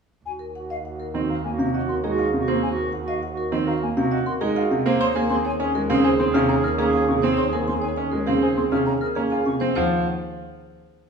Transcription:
0.25 4.85 D#2 medium
0.25 0.47 F#4 soft
0.25 0.32 G#5 medium
0.39 0.59 A#4 soft
0.55 0.77 F#4 soft
0.55 0.75 F#5 medium
0.70 0.89 D#5 medium
0.70 0.76 F5 medium
0.85 1.08 F#4 soft
0.85 1.04 F#5 medium
1.00 1.19 A#4 medium
1.14 1.34 D#3 medium
1.14 1.34 C4 medium
1.14 1.39 F#4 medium
1.14 1.21 D#5 medium
1.29 1.49 A#4 soft
1.29 1.35 F5 soft
1.44 1.64 A#3 medium
1.44 1.51 G#5 medium
1.49 1.70 F#4 medium
1.58 1.78 C3 medium
1.58 1.79 F5 medium
1.74 1.93 F#4 medium
1.74 1.93 D#5 medium
1.78 2.00 F#4 medium
1.89 2.08 A#4 medium
1.89 1.95 C6 medium
2.04 2.23 G#3 medium
2.04 2.23 D#4 medium
2.04 2.23 G#4 medium
2.09 2.31 F#4 medium
2.18 2.38 F4 medium
2.18 2.38 F#5 medium
2.33 2.53 C3 medium
2.33 2.53 F5 medium
2.40 2.61 F#4 medium
2.48 2.68 A#3 medium
2.48 2.68 C4 medium
2.48 2.67 C5 medium
2.63 2.69 G#5 medium
2.70 2.92 F#4 medium
2.77 2.97 A#4 medium
2.92 3.12 F#5 medium
3.02 3.23 F#4 medium
3.08 3.27 D#5 medium
3.08 3.14 F5 medium
3.23 3.42 F#5 medium
3.32 3.54 F#4 medium
3.37 3.57 A#4 medium
3.52 3.72 D#3 medium
3.52 3.71 C4 medium
3.52 3.58 D#5 medium
3.63 3.85 F#4 medium
3.63 3.86 A#4 medium
3.67 3.73 F5 medium
3.82 4.01 A#3 medium
3.82 3.89 G#5 medium
3.95 4.16 C3 medium
3.95 4.16 F#4 medium
3.95 4.16 F5 medium
4.11 4.31 F#4 medium
4.11 4.31 D#5 medium
4.24 4.46 F#4 medium
4.24 4.46 A#4 medium
4.24 4.32 C6 medium
4.41 4.61 G#3 medium
4.41 4.61 D#4 medium
4.41 4.60 G#4 medium
4.55 4.75 F4 medium
4.55 4.77 F#4 soft
4.55 4.75 F#5 medium
4.71 4.90 C3 medium
4.71 4.90 F5 medium
4.86 5.05 A#3 loud
4.86 5.05 C4 medium
4.86 5.05 C5 medium
5.00 9.60 D#2 medium
5.00 5.22 G#4 soft
5.00 5.20 C5 medium
5.00 5.20 C#5 medium
5.00 5.06 C6 medium
5.15 5.35 A#3 medium
5.15 5.35 G#4 medium
5.15 5.35 A#4 medium
5.30 5.50 C4 medium
5.30 5.53 G#4 medium
5.30 5.50 G#5 medium
5.30 5.36 C6 medium
5.45 5.64 C#5 medium
5.45 5.51 G#5 medium
5.60 5.79 C#4 medium
5.60 5.84 G#4 medium
5.60 5.79 G#5 medium
5.75 5.94 G#3 medium
5.75 5.94 A#4 medium
5.89 6.09 C#3 medium
5.89 6.09 C4 loud
5.89 6.09 G#4 medium
5.89 6.14 G#4 medium
5.89 5.95 F5 medium
6.04 6.24 C5 medium
6.04 6.10 G#5 medium
6.19 6.39 C4 medium
6.19 6.39 G#4 medium
6.19 6.25 C6 medium
6.24 6.45 G#4 medium
6.34 6.54 C3 loud
6.34 6.54 C#4 medium
6.34 6.54 F5 medium
6.34 6.40 F6 medium
6.49 6.68 G#4 medium
6.49 6.69 C#5 medium
6.49 6.55 A#5 medium
6.54 6.76 G#4 medium
6.63 6.83 A#4 medium
6.63 6.69 F6 medium
6.78 6.98 A#3 medium
6.78 6.98 C#4 medium
6.78 6.98 G#4 medium
6.78 6.85 A#5 medium
6.85 7.06 G#4 medium
6.93 7.13 F4 medium
6.93 7.13 G#5 medium
7.08 7.28 C3 medium
7.08 7.28 F5 medium
7.08 7.14 C#6 medium
7.16 7.38 G#4 medium
7.22 7.43 C4 medium
7.22 7.42 C5 medium
7.37 7.58 C5 medium
7.37 7.57 C#5 medium
7.37 7.44 C6 medium
7.47 7.68 G#4 medium
7.53 7.73 A#3 medium
7.53 7.72 G#4 medium
7.53 7.72 A#4 medium
7.67 7.88 C4 medium
7.67 7.87 G#5 medium
7.67 7.73 C6 medium
7.78 7.99 G#4 medium
7.78 8.02 C#5 medium
7.78 7.87 G#5 medium
7.96 8.17 C#4 medium
7.96 8.17 G#5 medium
8.08 8.30 G#4 medium
8.08 8.32 A#4 medium
8.13 8.32 G#3 medium
8.27 8.47 C#3 medium
8.27 8.47 C4 medium
8.27 8.47 G#4 medium
8.27 8.33 F5 medium
8.39 8.61 G#4 medium
8.39 8.61 C5 medium
8.39 8.62 C5 medium
8.39 8.48 G#5 medium
8.57 8.77 C4 medium
8.57 8.76 G#4 medium
8.57 8.63 C6 medium
8.69 8.92 C3 medium
8.69 8.91 C#4 medium
8.69 8.90 G#4 medium
8.69 8.91 F5 medium
8.69 8.78 F6 medium
8.86 9.06 G#4 medium
8.86 9.06 C#5 medium
8.86 8.92 A#5 medium
9.00 9.21 G#4 soft
9.00 9.21 A#4 medium
9.00 9.07 F6 medium
9.15 9.36 A#3 medium
9.15 9.36 C#4 medium
9.15 9.35 G#4 medium
9.15 9.22 A#5 medium
9.30 9.51 F4 medium
9.30 9.52 G#4 soft
9.30 9.50 G#5 medium
9.45 9.66 C3 medium
9.45 9.65 F5 medium
9.45 9.52 C#6 medium
9.60 9.80 C4 medium
9.60 9.81 C4 medium
9.60 9.74 C5 medium
9.75 10.04 D#2 medium
9.75 10.04 F3 medium
9.75 10.04 F4 medium
9.75 10.03 C5 medium
9.75 10.03 F#5 medium

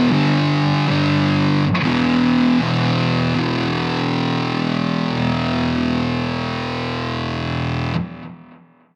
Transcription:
0.00 0.11 E3 medium
0.09 0.86 G2 medium
0.09 0.87 D3 loud
0.09 0.86 G3 loud
0.87 1.65 G2 medium
0.87 1.64 D3 medium
0.87 1.63 G3 loud
1.83 2.58 E2 medium
1.83 2.60 B2 medium
1.83 2.61 E3 loud
2.59 3.34 E2 medium
2.59 3.36 B2 medium
2.59 3.37 E3 loud
3.35 7.93 E2 loud
3.35 7.94 B2 loud
3.39 7.95 E3 loud

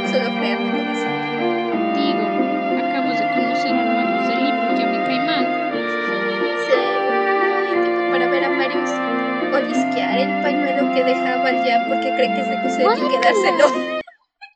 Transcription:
0.00 1.67 G2 medium
0.00 0.75 A#3 medium
0.00 1.74 G5 medium
0.05 0.40 F3 medium
0.05 0.58 G3 medium
0.38 0.73 G3 medium
0.38 0.69 A#3 soft
0.38 0.69 D4 soft
0.72 1.73 A#3 medium
0.72 1.02 A#3 soft
0.72 1.02 D4 medium
0.72 1.41 D4 medium
1.06 1.59 D3 medium
1.39 1.69 A#3 soft
1.39 1.69 D4 soft
1.39 1.74 F4 medium
1.72 3.65 A2 medium
1.72 2.72 G3 medium
1.72 2.73 D#4 medium
1.72 5.73 F5 medium
2.05 2.57 F3 medium
2.38 2.67 C4 soft
2.38 2.67 F4 soft
2.70 3.71 F3 medium
2.70 3.00 C4 soft
2.70 3.68 D4 medium
2.70 3.00 F4 medium
3.03 3.56 D#3 soft
3.37 3.66 C4 soft
3.37 3.66 F4 soft
3.69 5.69 A2 medium
3.69 4.03 A3 medium
3.69 4.71 C4 medium
4.01 4.55 F3 medium
4.01 4.34 G3 medium
4.35 4.70 A3 medium
4.35 4.65 C4 soft
4.35 4.66 F4 soft
4.68 5.04 G3 medium
4.68 5.00 C4 soft
4.68 5.72 D#4 medium
4.68 5.00 F4 soft
5.03 5.59 D#3 medium
5.03 5.40 F3 medium
5.38 5.74 D#3 medium
5.38 5.70 C4 soft
5.38 5.70 F4 medium
5.73 7.69 A#2 medium
5.73 6.08 D3 medium
5.73 6.76 A#4 loud
5.73 9.70 D5 medium
6.07 6.61 F3 medium
6.07 6.42 G3 medium
6.40 6.75 F3 medium
6.40 6.71 D4 soft
6.40 6.71 F4 soft
6.74 7.72 D3 medium
6.74 7.04 D4 soft
6.74 7.05 F4 soft
6.74 7.75 G4 loud
7.08 7.61 A#3 medium
7.41 7.70 D4 soft
7.41 7.70 F4 medium
7.73 9.70 A#2 medium
7.73 9.70 F3 medium
7.73 8.74 F4 medium
8.07 8.60 F3 medium
8.40 8.70 D4 soft
8.40 8.70 F4 soft
8.73 9.42 C4 medium
8.73 9.03 D4 medium
8.73 9.03 F4 medium
9.07 9.60 A#3 medium
9.40 9.76 D#4 medium
9.40 9.71 F4 medium
9.40 9.71 D5 soft
9.74 11.82 C3 medium
9.74 10.11 F3 medium
9.74 10.78 D4 medium
9.74 12.96 F5 medium
10.10 10.45 G3 medium
10.10 10.65 G3 soft
10.43 11.87 F3 medium
10.43 10.76 C4 soft
10.43 10.76 F4 soft
10.79 11.51 C4 medium
10.79 11.11 C4 soft
10.79 11.12 F4 soft
11.15 11.72 F3 soft
11.50 11.87 A#3 medium
11.50 11.83 C4 soft
11.50 11.83 F4 soft
11.86 14.01 A2 soft
11.86 13.73 A3 medium
11.86 13.55 A3 medium
12.24 12.85 G3 soft
12.63 12.96 C4 soft
12.63 12.97 F4 soft
13.00 13.33 C4 soft
13.00 13.33 F4 soft
13.00 13.75 C5 medium
13.37 13.95 F3 soft
13.74 14.01 C4 soft
13.74 14.01 F4 soft
13.74 14.01 D#5 medium

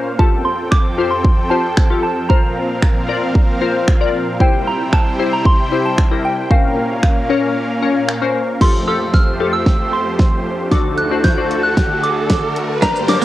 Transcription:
0.00 0.17 A#2 medium
0.00 0.17 A#3 medium
0.00 0.11 C#4 medium
0.00 0.17 C#4 medium
0.00 0.12 A#4 medium
0.00 0.12 C5 medium
0.00 0.17 C5 medium
0.00 0.17 F5 medium
0.19 2.28 F2 medium
0.19 4.36 F3 medium
0.19 2.28 C4 medium
0.19 0.82 F4 medium
0.19 0.83 G4 medium
0.19 2.28 A4 medium
0.19 0.83 A4 medium
0.19 2.28 G5 medium
0.19 0.46 A5 medium
0.19 kick loud
0.45 0.57 C6 medium
0.71 1.12 D6 loud
0.71 finger snap loud
0.71 kick loud
0.98 1.40 F4 medium
0.98 1.40 G4 medium
0.98 1.41 C5 medium
1.11 1.52 C6 medium
1.24 kick loud
1.50 1.82 F4 medium
1.50 1.83 G4 medium
1.50 1.83 C5 medium
1.50 2.02 A5 medium
1.77 finger snap loud
1.77 kick loud
1.90 2.22 F4 medium
1.90 2.22 G4 medium
1.90 2.22 A4 medium
2.03 2.28 A5 medium
2.29 4.38 A#2 medium
2.29 4.38 C4 medium
2.29 2.93 F4 medium
2.29 2.93 A#4 medium
2.29 4.38 A#4 medium
2.29 2.93 C5 medium
2.29 4.38 F5 medium
2.29 3.83 A#5 medium
2.29 kick loud
2.82 finger snap loud
2.82 kick loud
3.08 3.51 F4 medium
3.08 3.51 A#4 medium
3.08 3.51 D5 loud
3.35 kick loud
3.61 3.93 F4 medium
3.61 3.93 A#4 medium
3.61 3.93 C5 medium
3.88 finger snap loud
3.88 kick loud
4.01 4.32 F4 medium
4.01 4.32 A#4 medium
4.01 4.33 D5 loud
4.40 6.49 C3 medium
4.40 6.49 G3 medium
4.40 5.03 E4 medium
4.40 6.49 E4 medium
4.40 5.04 G4 medium
4.40 5.04 C5 medium
4.40 6.49 C5 medium
4.40 6.49 G5 medium
4.40 4.68 G5 medium
4.40 kick loud
4.67 4.94 A#5 medium
4.93 5.34 A5 medium
4.93 finger snap loud
4.93 kick loud
5.19 5.61 E4 medium
5.19 5.62 G4 medium
5.19 5.62 C5 medium
5.33 5.46 A#5 medium
5.45 5.86 C6 loud
5.45 kick loud
5.72 6.04 E4 medium
5.72 6.04 G4 medium
5.72 6.04 C5 medium
5.85 6.22 A5 medium
5.98 finger snap loud
5.98 kick loud
6.11 6.43 E4 medium
6.11 6.43 G4 medium
6.11 6.43 A#4 medium
6.25 6.52 G5 medium
6.51 8.59 A#2 medium
6.51 8.59 A#3 medium
6.51 7.14 C#4 medium
6.51 8.59 C#4 medium
6.51 7.14 A#4 medium
6.51 8.59 A#4 medium
6.51 7.14 C5 medium
6.51 8.59 F5 medium
6.51 7.52 F5 medium
6.51 kick loud
7.03 finger snap loud
7.03 kick loud
7.29 7.72 C#4 medium
7.29 7.72 A#4 medium
7.29 7.72 C#5 loud
7.82 8.14 C#4 medium
7.82 8.14 A#4 medium
7.82 8.14 C#5 medium
8.09 finger snap loud
8.22 8.53 C#4 medium
8.22 8.54 A#4 medium
8.22 8.54 C5 loud
8.61 10.70 F2 medium
8.61 10.70 F3 medium
8.61 10.70 A3 medium
8.61 8.82 F4 medium
8.61 10.70 G4 medium
8.61 8.82 G4 medium
8.61 8.83 A4 medium
8.61 10.70 C5 medium
8.61 8.89 C6 medium
8.61 kick loud
8.61 snare medium
8.61 crash medium
8.61 riser medium
8.88 9.30 F4 medium
8.88 9.30 G4 medium
8.88 9.30 A4 medium
8.88 9.15 E6 loud
9.14 9.55 F6 loud
9.14 kick loud
9.14 snare medium
9.40 10.25 F4 medium
9.40 10.25 G4 medium
9.40 10.25 A4 medium
9.53 9.94 E6 loud
9.66 kick loud
9.66 snare medium
9.93 10.42 C6 medium
10.19 kick loud
10.19 snare medium
10.71 12.80 D2 medium
10.71 13.24 D3 medium
10.71 12.80 A3 medium
10.71 11.03 D4 medium
10.71 11.03 F#4 medium
10.71 12.80 F#4 medium
10.71 12.80 A4 medium
10.71 11.04 A4 medium
10.71 10.99 D6 medium
10.71 kick loud
10.71 snare medium
10.71 closed hi-hat medium
10.98 11.25 F#6 loud
10.98 closed hi-hat medium
11.11 11.32 D4 medium
11.11 11.32 F#4 medium
11.11 11.32 C5 medium
11.24 11.65 G6 loud
11.24 kick loud
11.24 snare medium
11.24 closed hi-hat medium
11.37 12.22 D4 medium
11.37 12.22 F#4 medium
11.37 12.22 C5 medium
11.51 closed hi-hat medium
11.63 12.04 F#6 loud
11.77 kick loud
11.77 snare medium
11.77 closed hi-hat medium
12.03 12.52 D6 medium
12.03 closed hi-hat medium
12.30 kick loud
12.30 snare medium
12.30 closed hi-hat medium
12.56 closed hi-hat medium
12.82 13.24 G2 medium
12.82 13.24 A#3 medium
12.82 13.03 D4 medium
12.82 12.93 D4 medium
12.82 13.03 G4 medium
12.82 13.24 G4 medium
12.82 13.04 A#4 medium
12.82 13.24 D5 medium
12.82 13.10 A#5 medium
12.82 kick loud
12.82 snare medium
12.82 closed hi-hat medium
12.82 shaker medium
12.96 shaker soft
13.08 13.24 D4 medium
13.08 13.24 G4 medium
13.08 13.24 A#4 medium
13.08 13.24 D6 loud
13.08 muted clean electric guitar stroke soft
13.08 snare medium
13.08 open hi-hat medium
13.08 shaker medium

